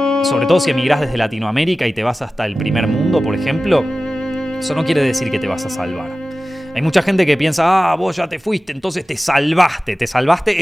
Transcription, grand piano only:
0.00 2.51 G#2 soft
0.00 2.51 G#3 soft
0.00 2.51 C#4 soft
2.55 7.39 G#1 soft
2.66 7.50 D#2 soft
2.78 7.62 G#3 soft
2.89 7.73 C4 soft
3.00 7.84 D#4 soft
3.12 7.96 G#4 soft

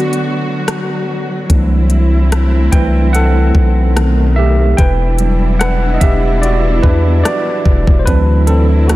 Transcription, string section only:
0.00 1.46 D3 medium
0.00 3.92 F#3 medium
0.00 1.46 B3 medium
0.00 1.46 F#4 medium
1.50 3.94 A3 medium
1.50 4.75 C4 medium
1.50 3.94 E4 medium
3.96 4.78 B2 medium
3.96 4.78 D#3 medium
3.96 4.78 A3 medium
4.78 8.04 E3 medium
4.78 8.04 B3 medium
4.78 8.04 D4 medium
4.78 8.04 E4 medium
8.07 8.96 D3 medium
8.07 8.96 F#3 medium
8.07 8.96 C4 medium
8.07 8.96 E4 medium

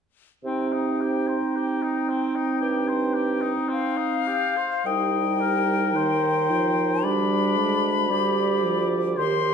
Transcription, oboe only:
0.45 0.74 C4 soft
0.73 1.02 D#4 soft
1.01 1.30 G4 soft
1.28 1.58 C5 soft
1.56 1.84 G4 soft
1.82 2.11 D#4 soft
2.10 2.38 C4 soft
2.36 2.60 D#4 soft
2.61 2.90 G4 soft
2.88 3.16 C5 soft
3.14 3.43 G4 soft
3.41 3.71 D#4 soft
3.69 3.99 C4 soft
3.97 4.29 D#4 soft
4.27 4.58 G4 soft
4.57 4.85 C5 soft
4.85 5.42 D#5 soft
5.41 5.97 A#4 soft
5.96 7.05 C5 soft
7.04 7.93 D5 soft
8.10 9.19 D5 soft
9.17 9.53 C5 soft

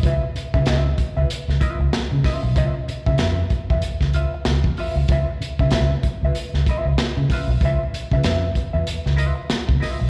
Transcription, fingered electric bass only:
0.03 0.18 C#2 loud
0.35 muted fingered electric bass stroke medium
0.54 0.64 C#3 loud
0.67 0.91 C#2 medium
1.17 1.27 C#2 loud
1.29 muted fingered electric bass stroke medium
1.48 1.58 C#2 loud
1.80 1.89 C#2 loud
2.12 2.21 C#3 loud
2.43 2.56 B1 loud
2.56 2.71 C#2 loud
2.89 muted fingered electric bass stroke medium
3.07 3.16 C#3 loud
3.20 3.44 F2 medium
3.70 3.80 E2 loud
3.82 muted fingered electric bass stroke medium
4.00 4.25 C#2 medium
4.46 4.60 C#2 medium
4.64 4.74 E2 loud
4.96 5.05 C#2 medium
5.09 5.23 C#2 loud
5.41 muted fingered electric bass stroke medium
5.59 5.73 C#3 loud
5.71 5.96 C#2 loud
6.23 6.32 C#2 medium
6.35 muted fingered electric bass stroke soft
6.54 6.63 C#2 loud
6.85 6.95 C#2 medium
7.17 7.27 C#3 loud
7.47 7.57 B1 medium
7.61 7.76 C#2 loud
7.93 muted fingered electric bass stroke soft
8.12 8.21 C#3 loud
8.24 8.49 F2 medium
8.74 8.84 E2 loud
8.87 muted fingered electric bass stroke medium
9.06 9.30 C#2 loud
9.51 muted fingered electric bass stroke soft
9.69 9.79 C#2 medium
10.01 10.09 B1 loud

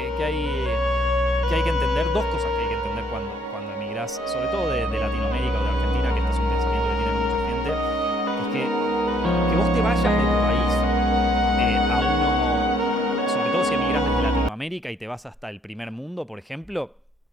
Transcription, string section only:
0.00 14.48 D#3 medium
0.00 14.48 G#3 medium
0.00 0.33 B3 medium
0.00 14.48 C#4 medium
0.00 8.46 C#5 medium
0.45 14.48 F#5 medium
9.68 13.18 A#4 medium
13.64 14.48 G#4 medium

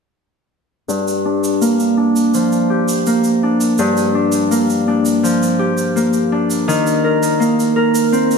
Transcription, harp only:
0.88 3.78 G2 medium
1.25 1.97 D4 medium
1.61 3.06 A#3 medium
1.97 3.43 D4 medium
2.34 5.22 F3 medium
2.70 5.59 G4 medium
3.07 4.50 A#3 medium
3.43 4.14 D4 medium
3.79 6.73 G2 medium
4.15 4.87 D4 medium
4.51 5.95 A#3 medium
4.88 6.32 D4 medium
5.23 6.73 F3 medium
5.59 8.37 G4 medium
5.96 7.39 A#3 medium
6.32 8.37 D4 medium
6.68 8.37 D#3 medium
7.04 7.76 A#4 medium
7.40 8.37 A#3 medium
7.76 8.37 A#4 medium
8.12 8.37 C4 medium

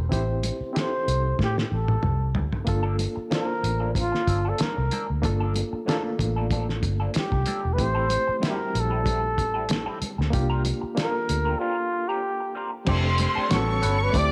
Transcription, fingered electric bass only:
0.12 0.50 A1 medium
0.61 muted fingered electric bass stroke soft
1.08 1.32 C2 medium
1.39 1.64 A2 medium
1.72 1.96 A1 medium
2.03 2.36 C2 medium
2.36 2.49 D2 medium
2.68 3.05 G1 medium
3.17 muted fingered electric bass stroke soft
3.64 4.12 A1 medium
4.27 4.52 G1 medium
4.61 muted fingered electric bass stroke soft
4.78 4.89 C2 medium
5.10 5.21 D2 medium
5.24 5.61 G1 medium
5.73 muted fingered electric bass stroke soft
6.20 6.85 A1 medium
6.83 7.07 G1 medium
7.16 muted fingered electric bass stroke soft
7.32 7.43 C2 medium
7.65 7.76 E1 medium
7.79 8.16 A1 medium
8.29 muted fingered electric bass stroke soft
8.75 9.39 A#1 medium
9.39 9.87 A1 medium
10.02 muted fingered electric bass stroke soft
10.19 10.30 D2 medium
10.33 10.71 C2 loud
10.83 muted fingered electric bass stroke soft
11.30 11.54 D2 medium
12.88 13.25 F1 loud
13.37 muted fingered electric bass stroke soft
13.52 13.86 A1 medium
13.84 14.08 G1 medium
14.14 14.32 D2 medium

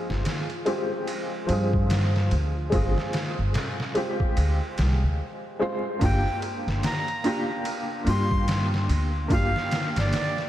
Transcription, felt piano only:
0.00 0.62 G#3 medium
0.00 0.63 C4 medium
0.00 0.64 F4 medium
0.00 0.65 G#4 medium
0.66 1.45 G#3 medium
0.66 1.45 C4 medium
0.66 1.45 F4 medium
0.66 1.46 G4 medium
1.47 2.67 F3 medium
1.47 2.68 C4 medium
1.47 2.69 F4 medium
1.52 2.70 G#4 medium
2.70 3.91 G#3 medium
2.70 3.92 C4 medium
2.70 3.92 F4 medium
2.75 3.93 G#4 medium
3.95 4.74 G#3 medium
3.95 4.74 C4 medium
3.95 4.74 F4 medium
3.95 4.75 G4 medium
5.59 5.97 G#3 medium
5.59 5.97 C4 medium
5.59 5.98 F4 medium
5.59 5.98 C5 loud
5.99 7.20 A#3 medium
5.99 7.21 D4 medium
5.99 7.22 F4 medium
6.05 7.22 G4 medium
7.24 8.03 A#3 medium
7.24 8.03 D4 medium
7.24 8.03 F4 medium
7.24 8.04 G4 medium
8.04 9.25 A#3 medium
8.04 9.26 D4 medium
8.04 9.27 F4 medium
8.09 9.27 G4 medium
9.28 10.48 A#3 medium
9.28 10.48 D4 medium
9.28 10.48 F4 medium
9.33 10.48 G4 medium

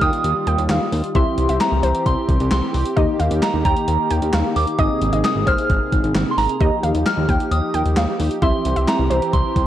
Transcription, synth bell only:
0.02 0.88 D#6 loud
1.16 1.58 C6 loud
1.61 2.07 A#5 loud
2.06 2.50 C6 loud
2.51 2.83 C6 medium
3.42 3.64 A#5 medium
3.65 4.59 A#5 medium
4.56 4.80 D6 medium
4.79 5.23 D#6 loud
5.25 5.48 D#6 loud
5.47 5.89 F6 loud
6.31 6.38 C6 medium
6.38 6.80 A#5 loud
7.06 7.53 F6 loud
7.51 8.16 D#6 loud
8.42 8.89 C6 loud
8.88 9.35 A#5 loud
9.33 9.66 C6 loud

